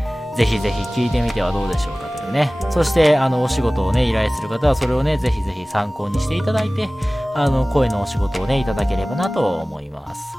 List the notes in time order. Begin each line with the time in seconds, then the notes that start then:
Already playing: D#3 A#3 F4 G4 A#4 D#5
0.39 G1 G3 G4 B4 D5 F5, kick, closed hi-hat, downlifter
0.44 F5
0.84 closed hi-hat
1.11 D#1, kick
1.29 D1 G5, clap, closed hi-hat
1.73 G1 F5, kick, closed hi-hat
2.18 closed hi-hat
2.60 B1 G3 G4 B4 D5 G5, closed hi-hat
2.64 F5
2.87 cross-stick
3.05 clap, closed hi-hat
3.48 C2 C3 C4 A#4 D5, closed hi-hat
3.52 D#5
3.76 A#5
3.94 kick, closed hi-hat
4.38 closed hi-hat
4.64 D2, kick
4.82 A#1, clap, closed hi-hat
5.26 C2, kick, closed hi-hat
5.71 closed hi-hat
6.13 G2 C3 C4 A#4 D5, kick, closed hi-hat
6.17 D#5
6.40 cross-stick
6.58 clap, closed hi-hat
7.02 D#5, kick, closed hi-hat
7.45 A#1 A#2 A#3 G#4 C5 F5, kick, closed hi-hat
7.49 D5
7.90 closed hi-hat
8.17 G1, kick
8.35 F1 G5, clap, closed hi-hat
8.79 G#1 F5, kick, closed hi-hat
9.23 closed hi-hat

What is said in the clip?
ぜひぜひ聞いてみてはどうでしょうかというね。そして、あの、お仕事をね、依頼する方は、それをね、ぜひぜひ参考にしていただいて、あの、声のお仕事をね、いただければなと思います。